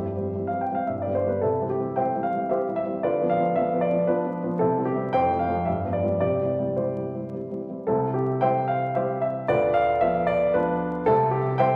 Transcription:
Already playing: G4 C5 E5
0.00 E3 G3 C4
0.16 E3 G3 C4
0.35 E3 G3 C4
0.47 F5
0.53 E3 G3 C4
0.61 G5
0.71 E3 G3 C4 F5
0.87 G2 E5
1.02 D5
1.07 D3 G3 B3
1.15 C5
1.25 D3 G3 B3 B4
1.41 C3 C4 E4 A4
1.61 E3 G3 C4
1.70 G4
1.79 E3 G3 C4
1.96 E3 G3 C4 C5 E5 G5
2.15 E3 G3 C4
2.23 F5
2.33 E3 G3 C4
2.50 E3 G3 C4 G4 C5 E5
2.69 E3 G3 C4
2.76 E5
2.86 E3 G3 C4
3.03 D3 F4 B4 D5
3.21 F3 B3
3.29 F5
3.39 F3 B3
3.55 F3 B3 E5
3.74 F3 B3
3.81 D5
3.91 F3 B3
4.07 F3 B3 D4 F4 B4
4.25 F3 B3
4.44 F3 B3
4.59 C3 C4 E4 A4
4.77 E3 G3 C4
4.85 G4
4.96 E3 G3 C4
5.13 F2 C5 G5
5.30 F3 A3 C4
5.39 F5
5.49 F3 A3 C4
5.65 G2 E5
5.84 F3 G3 B3
5.93 D5
6.04 F3 G3 B3
6.21 C3 G4 D5
6.41 E3 G3 C4
6.59 E3 G3 C4
6.76 E3 G3 C4 E4 G4 C5
6.96 E3 G3 C4
7.14 E3 G3 C4
7.33 E3 G3 C4
7.51 E3 G3 C4
7.69 E3 G3 C4
7.87 C2 C3 C4 E4 A4
8.14 G4
8.41 E3 G3 C4 C5 E5 G5
8.68 F5
8.95 E3 G3 C4 G4 C5 E5
9.22 E5
9.48 D2 D3 F4 B4 D5
9.74 F5
10.01 F3 B3 E5
10.27 D5
10.54 F3 B3 D4 F4 B4
11.06 C2 C3 C4 E4 A4
11.31 G4
11.58 E3 G3 C4 C5 E5 G5

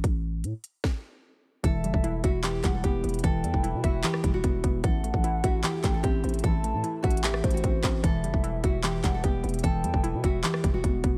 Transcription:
0.04 A1, kick, closed hi-hat
0.44 A2, closed hi-hat
0.64 closed hi-hat
0.84 kick, snare
1.63 E1 E3 G3 B3 E4 A4 E5, kick, closed hi-hat
1.84 F#1 G3, closed hi-hat
1.94 E1, kick
2.04 E4, closed hi-hat
2.24 E1 F#4 E5, kick, closed hi-hat
2.44 E3 G4, clap, closed hi-hat
2.64 E1 G3 F#5, kick, clap, closed hi-hat
2.74 A4
2.84 E1 B3 G4, kick, closed hi-hat
3.03 E1 B3, closed hi-hat, open hi-hat
3.09 closed hi-hat
3.14 closed hi-hat
3.19 closed hi-hat
3.23 E1 E3 A4 G5, kick, closed hi-hat
3.44 E2 G3, closed hi-hat
3.54 E1, kick
3.63 E4, closed hi-hat
3.74 B2
3.84 E1 F#4 E5, kick, closed hi-hat
4.04 E3 G4, clap, closed hi-hat
4.14 cross-stick
4.24 E1 G3, kick, closed hi-hat
4.34 F#4
4.44 E1 B3, kick, closed hi-hat
4.64 E1 B3, kick, closed hi-hat
4.83 A1 C3 E3 A3 E4 A4 F#5, kick, closed hi-hat
5.03 A3, closed hi-hat
5.14 A1, kick
5.24 E4, closed hi-hat
5.44 A1 F#4 E5, kick, closed hi-hat
5.64 E3 G4, clap, closed hi-hat
5.84 A1 A3 G5, kick, clap, closed hi-hat
5.94 A4
6.03 A1 C4 G4, kick, closed hi-hat
6.24 A1 C4, closed hi-hat, open hi-hat
6.29 closed hi-hat
6.34 closed hi-hat
6.39 closed hi-hat
6.44 A1 E3 A4 A5, kick, closed hi-hat
6.64 A3, closed hi-hat
6.74 A2
6.84 E4, closed hi-hat
7.03 A1 F#4 E5 F#5, kick, closed hi-hat
7.11 closed hi-hat
7.17 closed hi-hat
7.24 E3 G4 E5, clap, closed hi-hat
7.34 cross-stick
7.44 A1 A3 C5, kick, closed hi-hat
7.51 F#4, closed hi-hat
7.57 closed hi-hat
7.64 A1 C4, kick, closed hi-hat
7.84 A1 C4, kick, clap, closed hi-hat
8.03 E1 E3 G3 B3 E4 A4 E5, kick, closed hi-hat
8.24 F#1 G3, closed hi-hat
8.34 E1, kick
8.44 E4, closed hi-hat
8.64 E1 F#4 E5, kick, closed hi-hat
8.84 E3 G4, clap, closed hi-hat
9.04 E1 G3 F#5, kick, clap, closed hi-hat
9.14 A4
9.24 E1 B3 G4, kick, closed hi-hat
9.43 E1 B3, closed hi-hat, open hi-hat
9.49 closed hi-hat
9.54 closed hi-hat
9.59 closed hi-hat
9.63 E1 E3 A4 G5, kick, closed hi-hat
9.84 E2 G3, closed hi-hat
9.94 E1, kick
10.03 E4, closed hi-hat
10.14 B2
10.24 E1 F#4 E5, kick, closed hi-hat
10.44 E3 G4, clap, closed hi-hat
10.54 cross-stick
10.63 E1 G3, kick, closed hi-hat
10.74 F#4
10.84 E1 B3, kick, closed hi-hat
11.04 E1 B3, kick, closed hi-hat

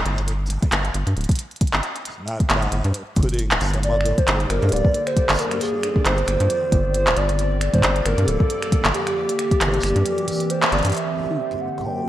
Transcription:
0.06 G1, closed hi-hat
0.18 closed hi-hat
0.28 closed hi-hat
0.50 closed hi-hat
0.62 kick, closed hi-hat
0.72 G1, clap, closed hi-hat
0.85 closed hi-hat
0.94 G1, closed hi-hat
1.07 G2, closed hi-hat
1.17 D1, closed hi-hat
1.21 closed hi-hat
1.24 closed hi-hat
1.29 kick, closed hi-hat
1.31 closed hi-hat
1.36 closed hi-hat
1.39 closed hi-hat
1.51 closed hi-hat
1.56 closed hi-hat
1.61 kick, closed hi-hat
1.67 closed hi-hat
1.73 G1, clap
1.83 closed hi-hat
1.96 closed hi-hat
2.05 closed hi-hat
2.28 closed hi-hat
2.40 kick, closed hi-hat
2.50 G1, clap, closed hi-hat
2.62 closed hi-hat
2.72 G1, closed hi-hat
2.84 G2, closed hi-hat
2.94 closed hi-hat
3.16 G1, kick, closed hi-hat
3.23 closed hi-hat
3.29 closed hi-hat
3.34 closed hi-hat
3.39 closed hi-hat
3.51 D1, clap, closed hi-hat
3.61 G1, closed hi-hat
3.74 closed hi-hat
3.83 D3 D5, closed hi-hat
4.00 A#3 G4, finger snap
4.06 closed hi-hat
4.18 C5, kick, closed hi-hat
4.28 G1, finger snap, clap, closed hi-hat
4.40 closed hi-hat
4.50 G1 A#4, finger snap, closed hi-hat
4.62 G2 A4, closed hi-hat
4.69 closed hi-hat
4.72 D1 D5, closed hi-hat
4.76 closed hi-hat
4.85 kick
4.94 closed hi-hat
5.07 C5, finger snap, closed hi-hat
5.17 kick, closed hi-hat
5.29 G1, clap, closed hi-hat
5.39 A#4, closed hi-hat
5.51 finger snap, closed hi-hat
5.61 D#3 G#4, closed hi-hat
5.81 C4, finger snap, closed hi-hat
5.96 F4, kick
6.01 G#4
6.06 G1 C5, clap, closed hi-hat
6.18 closed hi-hat
6.28 G1, finger snap, closed hi-hat
6.40 G2, closed hi-hat
6.50 closed hi-hat
6.72 G1, kick, closed hi-hat
6.94 C5, closed hi-hat
7.07 D1, clap, closed hi-hat
7.17 G1 D5, closed hi-hat
7.29 closed hi-hat
7.39 D3, closed hi-hat
7.51 A#3
7.61 finger snap, closed hi-hat
7.71 A4 C5, kick, closed hi-hat
7.76 kick
7.78 G4, kick
7.81 G1, finger snap, kick, clap, closed hi-hat
7.96 closed hi-hat
8.05 G1 A#4, finger snap, closed hi-hat
8.18 G2, closed hi-hat
8.28 D1 A4, closed hi-hat
8.40 kick
8.50 closed hi-hat
8.62 finger snap, closed hi-hat
8.72 kick, closed hi-hat
8.85 G1, clap, closed hi-hat
8.94 G4, closed hi-hat
9.07 finger snap, closed hi-hat
9.17 E3
9.29 closed hi-hat
9.39 finger snap, closed hi-hat
9.51 C4, kick, closed hi-hat
9.56 A#4
9.61 G1, clap, closed hi-hat
9.74 closed hi-hat
9.83 G1, finger snap, closed hi-hat
9.96 G2, closed hi-hat
10.06 closed hi-hat
10.18 closed hi-hat
10.28 closed hi-hat
10.40 closed hi-hat
10.50 C5, closed hi-hat
10.62 clap, closed hi-hat
10.72 G1 D5, closed hi-hat
10.79 closed hi-hat
10.83 G2, closed hi-hat
10.85 closed hi-hat
10.86 closed hi-hat
10.90 closed hi-hat
10.92 D3 C5 E5, closed hi-hat
10.95 closed hi-hat
10.97 closed hi-hat
11.25 A#3
11.61 F#5
11.75 A4
11.83 G5

